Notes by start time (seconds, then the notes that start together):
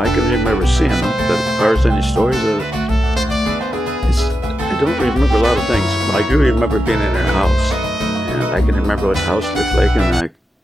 Already playing: D4 G4 B4
0.04 E1 E3 D4 G4 A4 B4 E5, pandeiro, tamborim, shaker, surdo
0.20 pandeiro, shaker
0.32 D4 G4 B4 E5, pandeiro
0.45 B3 D4 F#4 G4 B4 E5, pandeiro, tamborim, shaker, surdo
0.61 B1 B2 B3 G4, pandeiro, tamborim, shaker, surdo
0.76 G4 B4 E5, pandeiro, shaker
0.88 B3 D4 G4 B4 E5, pandeiro, tamborim, surdo
1.02 G4 B4 C5 E5, pandeiro, shaker, surdo
1.11 G#3
1.18 E1 E3 A3 C4 G4 A4 C5 E5 G5, pandeiro, shaker, surdo
1.34 pandeiro, tamborim, shaker
1.45 A3 C4 G4 A4 C5 E5 G5, pandeiro, tamborim, shaker
1.59 A4 C5 E5 G5, pandeiro, shaker
1.75 C2 E3 G3, pandeiro, tamborim, shaker, surdo
1.90 A3 C4 G4 C5 E5 G5, pandeiro, shaker
2.03 pandeiro, shaker, surdo
2.16 A3 C4 F#4 C5 E5 G5, pandeiro, tamborim, shaker, surdo
2.31 D2 D3 A3 D4 A4 C5 D5 F#5, pandeiro, tamborim, shaker, surdo
2.47 pandeiro, shaker
2.59 D4 B4 C5 D5 F#5, pandeiro, shaker
2.72 A3 C4 D4 F#4 C5 D5 F#5, pandeiro, tamborim, shaker, surdo
2.89 D#2 A2 A4, pandeiro, tamborim, shaker, surdo
3.03 C5 D5 F#5, pandeiro, shaker
3.15 A3 C4 D4 F#4 C5 D5 F#5, pandeiro, tamborim, surdo
3.29 C5 D5 F#5, pandeiro, shaker, surdo
3.45 E2 E3 B3 D4 G#4 B4 E5, pandeiro, shaker, surdo
3.61 C5, pandeiro, tamborim, shaker
3.73 B3 D4 G#4 B4 E5, pandeiro, tamborim
3.86 D4 G#4 B4 E5, pandeiro, shaker
4.02 E2 B2, pandeiro, tamborim, shaker, surdo
4.17 B3 D4 G#4 B4 E5, pandeiro, shaker
4.30 pandeiro, shaker, surdo
4.42 A3 C4 G4 G#4 B4 E5, pandeiro, tamborim, shaker, surdo
4.58 E2 E3 C4 A4 C5 E5 G5, pandeiro, tamborim, shaker, surdo
4.75 pandeiro, shaker
4.86 A3 C4 G4 A4 B4 C5 E5 G5, pandeiro, shaker
4.99 F#4 A4 C5 E5 G5, pandeiro, tamborim, shaker, surdo
5.16 E2 E3 G4, pandeiro, tamborim, shaker, surdo
5.30 A3 C4 G4 C5 E5 G5, pandeiro, shaker
5.43 A4 B4 C5 E5 G5, pandeiro, tamborim, shaker, surdo
5.56 E3 A#3 C#4 C5 C#5 E5 G5, pandeiro, shaker, surdo
5.72 F#2 E4 F#4 A#4 C#5 E5, pandeiro, shaker, surdo
5.88 pandeiro, tamborim, shaker
6.00 E3 A#3 C#4 F#4 A#4 C#5 E5, pandeiro, tamborim, shaker
6.13 F#4 A#4 C#5 E5, pandeiro, shaker
6.30 C#2 C#3 D#4, pandeiro, tamborim, shaker, surdo
6.45 E3 A#3 C#4 A#4 C#5 E5, pandeiro, shaker
6.57 C#4, pandeiro
6.70 F#3 A3 D#4 A#4 C#5 E5, pandeiro, tamborim, shaker, surdo
6.86 B1 B2 A3 D#4 A4 B4 D#5, pandeiro, tamborim, shaker, surdo
7.02 pandeiro, shaker
7.13 F#3 A3 D#4 A4 B4 D#5, pandeiro
7.26 F#3 A3 D#4 A4 B4 D#5, pandeiro, tamborim, shaker, surdo
7.43 F#2 C5, pandeiro, tamborim, shaker, surdo
7.58 A4 B4 D#5, pandeiro, shaker
7.70 F#3 A3 D#4 A4 B4 D#5, pandeiro, tamborim, shaker, surdo
7.83 A4 B4 D#5, pandeiro, shaker, surdo
7.99 F#2 B2 F#3 A3 D#4 A4 B4 D#5, pandeiro, shaker, surdo
8.15 pandeiro, tamborim, shaker
8.27 B2 F#3 A3 D#4 A4 B4 D#5, pandeiro, tamborim, shaker
8.41 D#4 A4 B4 D#5, pandeiro, shaker
8.57 F#2 A2 F#3 A3 B3 D#4, pandeiro, tamborim, shaker, surdo
8.72 A4 B4 D#5, pandeiro, shaker
8.84 F#2, pandeiro, shaker
8.98 A4 B4 D#5, pandeiro, tamborim, shaker, surdo
9.14 E2 E3 B3 D4 G4 B4 E5, pandeiro, tamborim, shaker, surdo
9.29 pandeiro, shaker
9.42 D4 G4 B4 D5 E5, pandeiro, shaker
9.55 B3 D4 G4 B4 E5 F#5, pandeiro, tamborim, shaker, surdo
9.71 B1 B2, pandeiro, tamborim, shaker, surdo
9.86 G4 B4 E5, pandeiro, shaker
9.98 B3 D4 G4 B4 E5, pandeiro, tamborim, surdo
10.11 G4 B4 E5 F#5, pandeiro, shaker, surdo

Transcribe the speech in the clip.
I can remember seeing them, but as far as any stories, uh, it's I don't remember a lot of things, but I do remember being in their house, and I can remember what the house looked like, and I